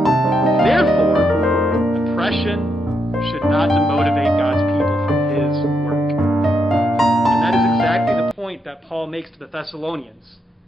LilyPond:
<<
  \new Staff \with { instrumentName = "Grand piano" } { \time 3/4 \key bes \major \tempo 4 = 109 << { a''8 g''16 ees''16 f''16 d''16 ees''8 d''16 bes'16 c''8 | bes'2 r8 c''8 | \key g \minor d''8 g''8 f''8 ees''8 d''8 c''8 | d''2 r8 ees''8 |
f''8 bes''8 a''8 g''8 f''8 ees''8 | } \\ { r2. | r2. | <bes d'>2. | <c' d'>2 <bes d'>4 |
<bes d'>2. | } >> }
  \new Staff \with { instrumentName = "Grand piano" } { \clef bass \time 3/4 \key bes \major \tuplet 3/2 { c8 <g c' ees'>8 <g c' ees'>8 ees,8 <g c' ees'>8 <g c' ees'>8 f,8 <f a ees'>8 <f a ees'>8 } | <bes, bes d'>4 f,4 bes,,4 | \key g \minor g,8 g,8 g,8 g,8 g,8 g,8 | d8 d8 d8 d8 g,8 g,8 |
bes,8 bes,8 bes,8 bes,8 bes,8 bes,8 | }
>>